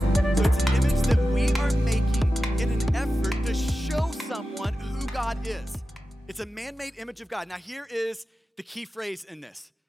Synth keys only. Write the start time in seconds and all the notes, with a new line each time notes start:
Already playing: F4 B4 D5
0.28 D5
1.17 B4
2.32 E4
2.92 D4
3.47 C4
3.52 E4
7.15 E4
7.61 B3